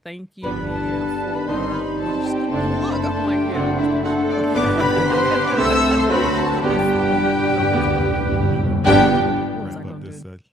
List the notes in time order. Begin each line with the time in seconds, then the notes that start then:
0.43 G1 G2 G3 B3 D4 B4 B5
0.69 A4 A5
1.35 B4 B5
1.47 G1 G3 C4 D#4 C5 C6
1.74 B4 B5
2.00 C4 A4 A5
2.26 G4 G5
2.51 F#1 A3 C4 D4 A4 C5 A5
2.90 B4 B5
3.02 A3 D4 A4 C5 A5
3.27 G4 G5
3.53 F#1 A3 C4 D4 F#4 C5 F#5
3.79 E4 E5
4.04 A3 D4 F#4 A4 C5 F#5
4.30 D4 D5
4.55 G1 B3 D4 G4 B4 D5 D6
4.79 B4 B5
5.05 G4 C5 C6
5.44 D5 D6
5.57 C2 A3 C4 A4 C5 E5 E6
5.97 C5 C6
6.10 D2 F#3 C4 D4 F#4 B4 C5 B5
6.37 A4 A5
6.63 G1 G2 G3 B3 D4 G4 B4 G5
6.71 G2
6.79 G2
6.95 G2
7.03 G2
7.11 G2
7.18 G2
7.27 G2
7.35 G2
7.43 G2
7.51 G2
7.59 G2
7.67 G2
7.74 D2 G2 B3 G4
7.84 G2
7.91 G2
7.99 G2
8.08 G2
8.15 G2
8.24 G2
8.32 G2
8.40 G2
8.47 G2
8.56 G2
8.63 G2
8.71 G2
8.85 G1 G2 G3 B3 D4 G4 B4 G5